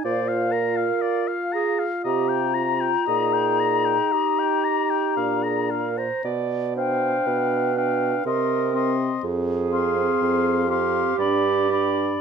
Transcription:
<<
  \new Staff \with { instrumentName = "Flute" } { \time 3/4 \key bes \mixolydian \tempo 4 = 59 f''4. r8 bes''4~ | bes''2~ bes''8 r8 | \key g \phrygian r8 g''4 g''8 c'''8 c'''8 | r8 c'''4 c'''8 b''8 b''8 | }
  \new Staff \with { instrumentName = "Oboe" } { \time 3/4 \key bes \mixolydian d''16 f''16 bes''16 f''16 d''16 f''16 bes''16 f''16 ees''16 g''16 bes''16 g''16 | ees''16 g''16 bes''16 g''16 ees''16 g''16 bes''16 g''16 f''16 bes''16 f''16 bes''16 | \key g \phrygian r8 f''4 f''8 ees''8 ees''8 | r8 f''4 f''8 d''8 d''8 | }
  \new Staff \with { instrumentName = "Clarinet" } { \time 3/4 \key bes \mixolydian c''8 bes'4 aes'16 r16 g'8 f'8 | aes'4 g'4~ g'16 aes'16 bes'16 c''16 | \key g \phrygian d''8 c''8 b'4 bes'8. r16 | aes'4. g'4. | }
  \new Staff \with { instrumentName = "French horn" } { \time 3/4 \key bes \mixolydian f'2~ f'8 r8 | ees'2 d'8 r8 | \key g \phrygian r8 d'4 d'8 c'8 c'8 | r8 c'4 c'8 d'8 d'8 | }
  \new Staff \with { instrumentName = "Bassoon" } { \clef bass \time 3/4 \key bes \mixolydian bes,4 r4 c4 | bes,4 r4 bes,4 | \key g \phrygian b,4 b,4 c4 | f,4 f,4 g,4 | }
>>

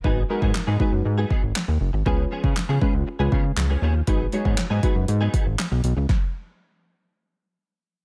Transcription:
<<
  \new Staff \with { instrumentName = "Synth stab" } { \time 4/4 \key gis \dorian \tempo 4 = 119 <gis dis' fis' b'>16 r16 <gis dis' fis' ais'>8 r8 <gis dis' fis' b'>4 r4. | <gis cis' eis' b'>8. r8. <gis cis' eis' b'>8 r16 <gis cis' eis' b'>4 r8. | <gis dis' fis' b'>16 r16 <gis dis' fis' cis''>8 r8 <gis dis' fis' b'>4 r4. | r1 | }
  \new Staff \with { instrumentName = "Clean electric guitar" } { \time 4/4 \key gis \dorian <fis b dis' gis'>16 r16 <fis b dis' gis'>16 <fis b dis' gis'>16 r16 <fis b dis' gis'>16 <fis b dis' gis'>16 r8 <fis b dis' gis'>16 <fis b dis' gis'>16 r4 r16 | <eis b cis' gis'>16 r16 <eis b cis' gis'>16 <eis b cis' gis'>16 r16 <eis b cis' gis'>16 <eis b cis' gis'>16 r8 <eis b cis' gis'>16 <eis b cis' gis'>16 r8 <eis b cis' gis'>16 <eis b cis' gis'>16 r16 | <fis b dis' gis'>16 r16 <fis b dis' gis'>16 <fis b dis' gis'>16 r16 <fis b dis' gis'>16 <fis b dis' gis'>16 r8 <fis b dis' gis'>16 <fis b dis' gis'>16 r4 r16 | r1 | }
  \new Staff \with { instrumentName = "Analog synth bass" } { \clef bass \time 4/4 \key gis \dorian gis,,8 r16 gis,16 r16 gis,16 r16 fis,16 gis,8 r16 gis,,16 r16 dis,16 fis,,16 gis,,16 | cis,8 r16 cis16 r16 cis16 r16 cis,16 r16 cis,16 cis8 cis,8 dis,8 | gis,,8 r16 gis,16 r16 gis,16 r16 fis,16 gis,8 r16 gis,,16 r16 b,,16 b,,16 cis,16 | r1 | }
  \new DrumStaff \with { instrumentName = "Drums" } \drummode { \time 4/4 bd8. bd16 <hc sn>8 bd8 r8 bd8 <hc sn>4 | bd8. bd16 <hc sn>8 bd8 r8 bd8 <hc sn>4 | <hh bd>8 hh16 bd16 <hc hh sn>8 <hh bd>8 hh8 <hh bd>8 <hc hh sn>8 hh8 | <bd sn>4 r4 r4 r4 | }
>>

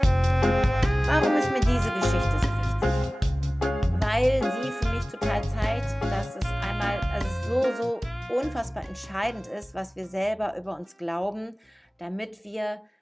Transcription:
<<
  \new Staff \with { instrumentName = "Grand piano" } { \time 4/4 \key f \minor \tempo 4 = 75 r8 <aes' c'' f''>16 r8. <aes' c'' f''>16 r8. <aes' c'' f''>16 <c'' f''>16 r8 <aes' c'' f''>16 <c'' f''>16 | r8 <aes' des'' f''>16 r8. <aes' des'' f''>16 r8. <aes' des'' f''>16 <des'' f''>16 r8 <aes' des'' f''>16 <des'' f''>16 | r1 | r1 | }
  \new Staff \with { instrumentName = "Tenor saxophone" } { \time 4/4 \key f \minor c'4 aes'8 g'8 f'4. r8 | r4. aes'8 f'8 des'8 des'8. r16 | f'4 c''8 bes'8 f'8 r8 des''8 c''8 | r4. g'8 e'8 c'8 c'8. r16 | }
  \new Staff \with { instrumentName = "Clean electric guitar" } { \time 4/4 \key f \minor r8 <aes c' f'>8 r8 <aes c' f'>8 r8 <aes c' f'>8 r8 <aes c' f'>8 | r8 <aes des' f'>8 r8 <aes des' f'>8 r8 <aes des' f'>8 r8 <aes des' f'>8 | r8 <bes des' f'>8 r8 <bes des' f'>8 r8 <bes des' f'>8 r8 <bes des' f'>8 | r8 <g c' e'>8 r8 <g c' e'>8 r8 <g c' e'>8 r8 <g c' e'>8 | }
  \new Staff \with { instrumentName = "Tonewheel organ" } { \time 4/4 \key f \minor r8 <aes c' f'>8 r8 <aes c' f'>8 r8 <aes c' f'>8 r8 <aes c' f'>8 | r8 <aes des' f'>8 r8 <aes des' f'>8 r8 <aes des' f'>8 r8 <aes des' f'>8 | r8 <bes des' f'>8 r8 <bes des' f'>8 r8 <bes des' f'>8 r8 <bes des' f'>8 | r8 <g c' e'>8 r8 <g c' e'>8 r8 <g c' e'>8 r8 <g c' e'>8 | }
  \new Staff \with { instrumentName = "Tonewheel organ" } { \clef bass \time 4/4 \key f \minor r16 <f, c>16 r16 <f, c>16 r16 <f, c>16 r16 <f, c>16 r16 <f, c>16 r16 <f, c>16 r16 <f, c>16 r16 <f, c>16 | r16 des16 r16 des16 r16 des16 r16 des16 r16 des16 r16 des16 r16 des16 r16 des16 | r16 <bes, f>16 r16 <bes, f>16 r16 <bes, f>16 r16 <bes, f>16 r16 <bes, f>16 r16 <bes, f>16 r16 <bes, f>16 r16 <bes, f>16 | r16 c16 r16 c16 r16 c16 r16 c16 r16 c16 r16 c16 r16 c16 r16 c16 | }
  \new Staff \with { instrumentName = "Fingered electric bass" } { \clef bass \time 4/4 \key f \minor f,,8. aes,,16 c,8 r8 f,,16 r16 aes,,16 g,,16 aes,,8 c,16 r16 | des,8. f,16 aes,,8 r8 f,,16 r16 aes,,16 g,,16 aes,,8 a,,16 r16 | bes,,8. des,16 f,8 r8 bes,,16 r16 des,16 c,16 des,8 b,,16 r16 | c,8. e,16 r4 bes,,16 r16 c,16 bes,,16 c,8 b,,16 r16 | }
  \new DrumStaff \with { instrumentName = "Drums" } \drummode { \time 4/4 <hh bd>16 hh16 hh16 <hh bd>16 <hh bd ss>16 hh16 hh16 hh16 <hh bd>16 hh16 hh16 hh16 <hh bd ss>16 hh16 hho16 hh16 | <hh bd>16 hh16 hh16 <hh bd>16 <hh bd ss>16 hh16 hh16 hh16 <hh bd>16 hh16 hh16 hh16 <hh bd ss>16 hh16 hho16 hh16 | <hh bd>16 hh16 hh16 <hh bd>16 <hh bd ss>16 hh16 hh16 hh16 <hh bd>16 hh16 hh16 hh16 <hh bd ss>16 <hh ss>16 hho16 hh16 | <hh bd>16 hh16 hh16 hh16 <hh bd ss>16 hh16 hh16 hh16 <hh bd>16 hh16 hh16 hh16 <hh bd ss>16 hh16 hho16 hh16 | }
>>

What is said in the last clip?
Warum ist mir diese Geschichte so wichtig? Weil sie für mich total zeigt, dass es einmal, also es so, so unfassbar entscheidend ist, was wir selber über uns glauben, damit wir